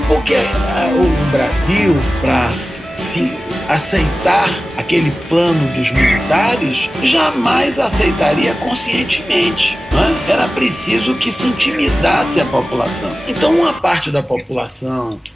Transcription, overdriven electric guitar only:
X:1
M:4/4
L:1/16
Q:1/4=122
K:Glyd
V:1 name="Overdriven electric guitar" clef=bass
[A,,A,] z [G,,G,]4 [=C,=C]2 [D,D] [G,,G,] [C,C] [D,D] [E,E] [A,,A,] [D,D]2 | [A,,E,A,]2 [A,,E,A,]2 z12 | [A,,E,A,]2 [A,,E,A,]2 z12 | [G,,D,G,]2 [G,,D,G,]2 z12 |
[G,,D,G,]2 [G,,D,G,]2 z12 | [D,A,D]2 [D,A,D]2 z12 | [D,A,D]2 [D,A,D]2 z12 |]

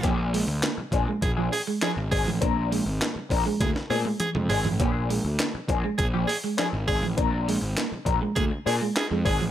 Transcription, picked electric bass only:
X:1
M:4/4
L:1/16
Q:1/4=101
K:Bbmix
V:1 name="Picked electric bass" clef=bass
B,,,3 D,, z2 B,,, z B,,,2 z3 A,,, A,,, =A,,, | B,,,3 A,,, z2 B,,, z D,, z B,, z2 F,, A,,, =A,,, | B,,,3 D,, z2 B,,, z B,,,2 z3 A,,, A,,, =A,,, | B,,,3 A,,, z2 B,,, z D,, z B,, z2 F,, A,,, =A,,, |]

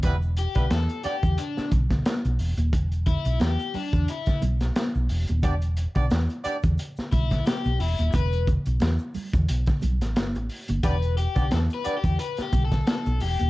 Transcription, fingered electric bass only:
X:1
M:4/4
L:1/16
Q:"Swing 16ths" 1/4=89
K:Em
V:1 name="Fingered electric bass" clef=bass
E,,,3 B,,, E,, z2 E,, z2 B,,,2 z B,,, E,,, ^D,,, | E,,,3 B,,, E,, z2 E,, z2 B,,,2 z B,,, E,,, ^D,,, | E,,,3 B,,, E,, z2 E,, z2 B,,,2 z B,,, E,,, ^D,,, | E,,,3 B,,, E,, z2 E,, B,,, z B,,, A,,, G,,, A,,, z G,,, |
E,,,3 B,,, E,, z2 E,, z2 B,,,2 z B,,, E,,, ^D,,, |]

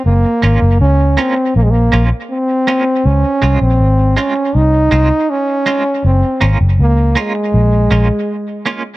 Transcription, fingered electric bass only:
X:1
M:4/4
L:1/16
Q:1/4=80
K:Gblyd
V:1 name="Fingered electric bass" clef=bass
G,,, z A,,, G,,, D,,2 z2 B,,,2 B,,, z4 z | D,, z C,, B,,, A,,,2 z2 C,,2 C,, z4 z | G,,, z A,,, G,,, D,,2 z2 B,,,2 B,,, z4 z |]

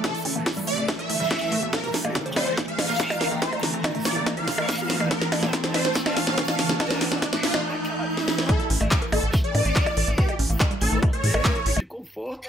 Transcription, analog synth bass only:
X:1
M:4/4
L:1/16
Q:1/4=142
K:none
V:1 name="Analog synth bass" clef=bass
z2 A,,, A,,, z2 A,,, A,,, z2 A,, A,,, z2 A,,, A,,, | z2 _B,,, B,,, z2 B,,, B,,, z2 _B,, B,,, z2 B,,, B,,, | z2 _B,,, B,,, z2 B,,, B,,, z2 _B,, B,,, z2 B,,, B,,, | z2 _B,,, B,,, z2 B,,, B,,, z2 _B,, B,,, z2 B,,, B,,, |
z2 _B,,, B,,, z2 B,,, B,,, z8 | z2 A,,, A,,, z2 A,,, A,,, z2 A,, A,,, z2 A,,, A,,, | z2 A,,, A,,, z2 A,,, A,,, z2 A,, A,,, z2 A,,, A,,, |]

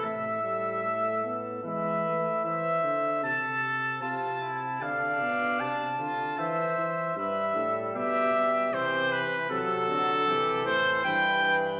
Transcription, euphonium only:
X:1
M:3/4
L:1/8
Q:1/4=77
K:Am
V:1 name="Euphonium" clef=bass
A, G, A, B, ^G, A, | z6 | z6 | G,4 E,2 |
^F,2 E,2 E,2 |]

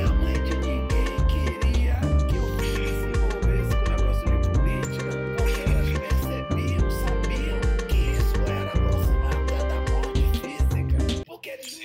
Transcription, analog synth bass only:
X:1
M:4/4
L:1/16
Q:"Swing 16ths" 1/4=107
K:Cdor
V:1 name="Analog synth bass" clef=bass
C,,6 z2 D,,3 C,, C,,2 D,,2 | G,,,6 z2 B,,,3 G,,, G,,,2 B,,,2 | C,,6 z2 D,,3 C,, C,,2 D,,2 | G,,,6 z2 B,,,3 G,,, G,,,2 B,,,2 |
C,,6 z2 D,,2 z C,, C,,2 F,,,2 |]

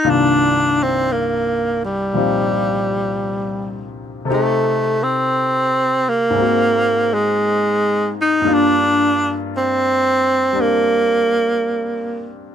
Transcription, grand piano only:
X:1
M:4/4
L:1/8
Q:"Swing" 1/4=57
K:Cm
V:1 name="Grand piano"
[C,,G,,E,B,DF]4 [B,,F,CEG]4 | [C,CEG=A]4 [_A,,A,B,C_G]4 | [G,,G,B,DF]4 [G,CD]4 |]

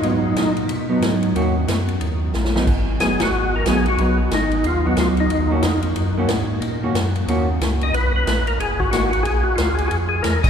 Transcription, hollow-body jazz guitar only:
X:1
M:4/4
L:1/8
Q:"Swing" 1/4=182
K:Ebm
V:1 name="Hollow-body jazz guitar"
[G,CE]3 z2 [G,CE]3 | [E,B,DG] z6 [G,CE] | z2 [G,CE] z3 [G,CE] z | [G,CE] z4 [G,CE]3 |
z [E,B,DG] z3 [E,B,DG] z2 | z [E,B,DG] z2 [E,B,DG] z3 | z6 [^A,^D^F] z | z8 |]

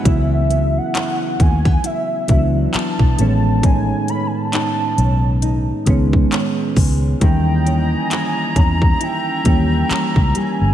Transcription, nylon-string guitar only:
X:1
M:4/4
L:1/16
Q:"Swing 16ths" 1/4=67
K:C#m
V:1 name="Nylon-string guitar"
[C,E]2 B,2 E2 A, B, E2 F,2 B,2 A,,2 | [A,,D]2 C2 D2 C2 D2 G,2 C2 G,2 | [D,E]2 C2 E2 C2 E2 =G,2 C2 G,2 |]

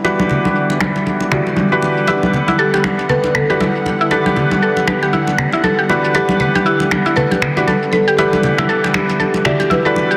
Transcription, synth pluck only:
X:1
M:4/4
L:1/16
Q:"Swing 16ths" 1/4=118
K:Em
V:1 name="Synth pluck"
z16 | E z2 E A G z2 A z B G E z2 E | A G z2 A z B G E z2 E A G z2 | A z B G E z2 E A G z2 A z B G |
E z2 E A G z2 A z e G E A z G |]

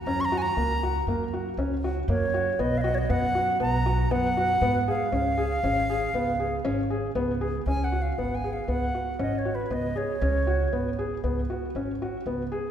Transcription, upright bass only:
X:1
M:5/4
L:1/8
Q:1/4=118
K:Dbmix
V:1 name="Upright bass" clef=bass
G,,2 D,,2 G,,2 D,,2 G,,2 | =B,,,2 ^F,,2 B,,,2 F,,2 A,,2 | D,,2 A,,,2 D,,2 A,,,2 D,,2 | D,,2 A,,,2 D,, z A,,,2 D,, z |
D,,2 A,,,2 D,, z A,,,2 D,, z |]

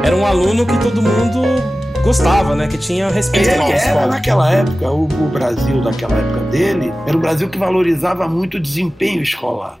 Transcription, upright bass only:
X:1
M:3/4
L:1/8
Q:"Swing" 1/4=153
K:Bbm
V:1 name="Upright bass" clef=bass
F,,2 G,,2 A,,2 | G,,2 D,,2 C,,2 | F,,,2 =A,,,2 =B,,,2 | (3G,, F,, D,, A,,2 C,2 |
F,,2 G,,2 =B,,,2 | B,,,6- | B,,,6 |]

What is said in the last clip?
Era um aluno que todo mundo gostava, né? Que tinha respeito Ele era escola. naquela época, o, o, Brasil daquela época dele, era um Brasil que valorizava muito o desempenho escolar.